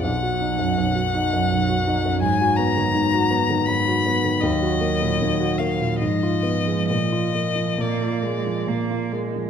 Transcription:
X:1
M:3/4
L:1/16
Q:1/4=78
K:Ebm
V:1 name="Violin"
^f12 | a2 b6 c'4 | e6 f2 e4 | e4 =d6 z2 |]
V:2 name="Grand piano"
=B,,, ^F ^D ^F,, B,,, F D F,, B,,, F D F,, | A,, G C E, A,, G C E, A,, G C E, | E,, G B, B,, E,, G B, B,, A,, F C A, | B,, F B, F, B,, F B, F, B,, F B, F, |]
V:3 name="Cello" clef=bass
^F,12- | ^F,12 | G,8 F,4- | F,4 B,2 A,2 B,2 A,2 |]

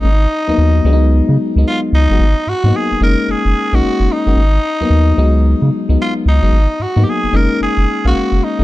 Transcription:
X:1
M:4/4
L:1/16
Q:"Swing 16ths" 1/4=111
K:G#dor
V:1 name="Tenor saxophone"
D8- D2 z2 E2 D2- | D2 F2 G2 A2 G3 F3 D2- | D8- D2 z2 E2 D2- | D2 F3/2 =G/2 ^G2 A2 G3 F3 D2 |]
V:2 name="FM electric piano"
z3 [F,A,B,D]3 [F,G,B,=D^D]4- [F,G,B,=D^D] [F,G,B,D]4 [F,G,B,F] | z3 [F,A,B,D]3 [G,A,CD]4- [G,A,CD] [G,A,CD]4 [G,A,CF] | z3 [F,A,B,D]3 [F,G,B,D]4- [F,G,B,D] [F,G,B,D]4 [F,G,B,D] | z3 [F,A,B,D]3 [G,A,CD]4- [G,A,CD] [G,A,Ce]4 [G,A,CD] |]
V:3 name="Analog synth bass" clef=bass
G,,,2 z D,, D,,2 C,,3 C, z C,, z2 C,, =G,,, | G,,, z G,, G,, z F,,, F,,, z F,,, F,,, z A,,, F,,, F,,, z =G,,, | G,,,2 z D,, D,,2 C,,3 C, z C,, z2 C,, =G,,, | G,,, z G,, G,, z F,,, F,,, z F,,, F,,, z A,,, F,,, F,,, z =G,,, |]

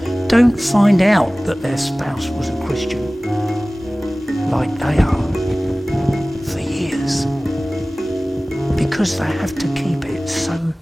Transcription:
X:1
M:5/4
L:1/8
Q:1/4=114
K:C#m
V:1 name="Kalimba"
F2 E E2 D C2 D E | F2 E E2 D C2 D E | F2 E E2 D C2 D E | F2 E E2 D C2 D E |]
V:2 name="Bass clarinet" clef=bass
F,,2 C,2 F,,2 C,2 D,,2 | C,,2 G,,2 C,,2 G,,2 E,,2 | F,,2 C,2 F,,2 C,2 F,,2 | F,,2 C,2 F,,2 C,2 F,,2 |]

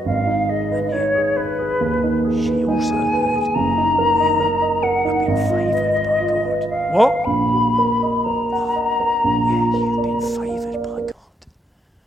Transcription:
X:1
M:4/4
L:1/16
Q:1/4=68
K:Ebm
V:1 name="Flute"
f2 e2 d2 c4 z2 a4 | b6 g2 e6 f2 | c'4 b8 z4 |]
V:2 name="Grand piano"
A,,, E A c E A c A E,, E A c E A c A | G,,, E B e B e B E A,,, F c e F c e c | B,,, G B e B g e B B,,, F B =d B f d B |]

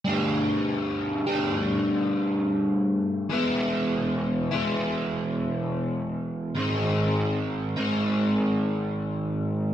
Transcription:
X:1
M:4/4
L:1/8
Q:1/4=74
K:Edor
V:1 name="Overdriven electric guitar"
[G,A,DG]3 [G,A,DG]4- [G,A,DG] | [E,^G,B,E]3 [E,G,B,E]4- [E,G,B,E] | [_A,,_E,_A,=C_E]3 [A,,E,A,CE]4- [A,,E,A,CE] |]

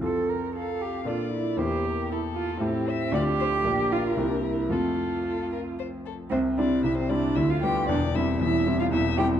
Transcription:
X:1
M:3/4
L:1/16
Q:1/4=115
K:F
V:1 name="Violin"
z4 f4 d4 | c2 B2 A4 G2 e2 | d2 c2 B8 | A4 A2 B2 c2 A2 |
[K:C] c2 d2 e c d2 e f g2 | d2 e2 e3 f e2 g2 |]
V:2 name="Cello"
A2 B2 A2 G2 F2 E2 | G4 E2 F2 C4 | G6 F2 E D E2 | F8 z4 |
[K:C] C2 D2 E C D2 E F G2 | D2 E2 E3 F E2 G2 |]
V:3 name="Grand piano"
[F,,CFA]8 [B,,B,DA]4 | [E,,B,EG]8 [A,,A,EG]4 | [D,,A,DF]4 [B,,,B,DG]4 [C,,B,CG]4 | [F,,A,CF]12 |
[K:C] [C,,C,]2 [G,CE]2 [C,,C,]2 [G,CE]2 [D,,D,]2 [G,B,F]2 | [E,,,E,,]2 [G,CE]2 [E,,,E,,]2 [G,CE]2 [E,,,E,,]2 [G,CE]2 |]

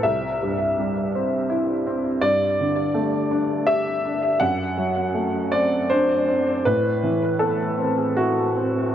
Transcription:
X:1
M:3/4
L:1/8
Q:1/4=81
K:G
V:1 name="Upright piano"
e4- e z | d4 e2 | f3 d c2 | B2 A2 F2 |]
V:2 name="Upright piano"
C,, G,, G, C E C | G,, D, A, D G D | F,, F, A, C D C | A,, E, B, C E C |]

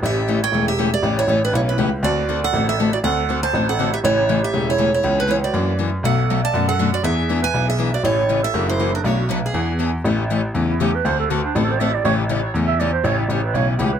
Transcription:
X:1
M:4/4
L:1/8
Q:"Swing" 1/4=240
K:Amix
V:1 name="Steel-string acoustic guitar"
e3 g2 e2 d- | d c2 B c B2 z | d3 f2 e2 d | f3 a2 f2 e |
c3 e2 c2 c- | c B c d3 z2 | f3 a2 f2 d | e3 ^g2 e2 d |
c3 e2 =c2 ^A | c2 B ^G4 z | z8 | z8 |
z8 | z8 |]
V:2 name="Clarinet"
G3 c2 G2 G- | G E2 D E E2 z | F3 A2 A2 F | A3 =c2 A2 G |
E3 G2 E2 E- | E D E F3 z2 | A3 d2 A2 F | ^G3 B2 G2 F |
E3 A2 E2 D | F2 D B,4 z | z4 z E G B | =c A F D (3E A c e d |
c z4 e d =c | c E G B c E G B |]
V:3 name="Steel-string acoustic guitar"
[C,E,A,CG] z [C,E,A,CG] z [C,E,A,CG] z [C,E,A,CG] z | [C,E,A,CG] z [C,E,A,CG] z [C,E,A,CG] z [C,E,A,CG] z | [D,A,=CFA] z [D,A,CFA] z [D,A,CFA] z [D,A,CFA] z | [D,A,=CFA] z [D,A,CFA] z [D,A,CFA] z [D,A,CFA] z |
[C,E,A,CG] z [C,E,A,CG] z [C,E,A,CG] z [C,E,A,CG] z | [C,E,B,C^G] z [C,E,B,CG] z [E,^A,DF] z [E,A,DF] z | [B,,F,A,DF] z [B,,F,A,DF] z [B,,F,A,DF] z [B,,F,A,DF] z | [E,B,D^G] z [E,B,DG] z [E,B,DG] z [E,B,DG] z |
[C,E,A,CG] z [C,E,A,CG] z [E,^A,DF] z [E,A,DF] z | [B,,F,A,DF] z [B,,F,A,DF] z [E,B,D^G] z [E,B,DG] z | [C,E,A,CG] z [C,E,A,CG] z [C,E,A,CG] z [C,E,A,CG] z | [D,A,=CFA] z [D,A,CFA] z [D,A,CFA] z [D,A,CFA] z |
[C,E,A,CG] z [C,E,A,CG] z [C,E,A,CG] z [C,E,A,CG] z | [C,E,A,CG] z [C,E,A,CG] z [C,E,A,CG] z [C,E,A,CG] z |]
V:4 name="Grand piano" clef=bass
A,,,4 E,,,4 | A,,,2 A,,,2 B,,,2 C,,2 | D,,4 A,,,4 | D,,4 A,,,4 |
A,,,4 E,,,4 | C,,4 F,,4 | B,,,4 F,,4 | E,,4 B,,,4 |
A,,,4 F,,,4 | B,,,4 E,,4 | A,,,4 E,,4 | D,,4 A,,,4 |
A,,,4 E,,4 | A,,,2 A,,,2 B,,,2 C,,2 |]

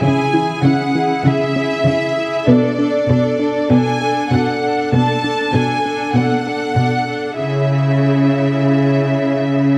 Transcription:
X:1
M:4/4
L:1/8
Q:1/4=98
K:C#phr
V:1 name="Violin section"
g2 f2 e4 | d4 g2 f2 | a2 g2 f4 | e8 |]
V:2 name="Viola section"
[EG] [EG] [EG] [EG] [EG] [EG] [EG] [EG] | [DA] [DA] [DA] [DA] [DA] [DA] [DA] [DA] | [DA] [DA] [DA] [DA] [DA] [DA] [DA] [DA] | [EG]8 |]
V:3 name="Synth arpeggio sound"
C, E, C E, C, C z2 | B, D A D B, A z2 | B, D A D B, A z2 | z8 |]
V:4 name="Cello section" clef=bass
C,2 C,2 C,2 C,2 | B,,2 B,,2 B,,2 B,,2 | B,,2 B,,2 B,,2 B,,2 | C,8 |]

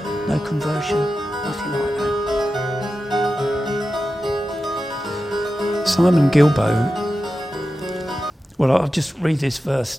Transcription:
X:1
M:6/8
L:1/16
Q:3/8=72
K:G#m
V:1 name="Harpsichord"
B4 A F G3 B A B | c2 d2 e g f2 g2 f d | e2 f e d2 c3 d c B | A2 B d c e d2 e2 d2 |
F2 G2 A c B2 c2 B d |]
V:2 name="Harpsichord" clef=bass
G,,2 G,2 D2 G,2 D2 G,2 | C,2 G,2 [G,C]2 ^B,,2 G,2 [G,D]2 | C,2 G,2 E2 G2 E2 C2 | G,,2 G,2 [G,E]2 F,,2 F,2 [A,D]2 |
E,,2 G,2 C2 D,,2 F,2 [B,D]2 |]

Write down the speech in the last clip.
no conversion, nothing like that. Simon Guillebaud, well, I'll just read this verse.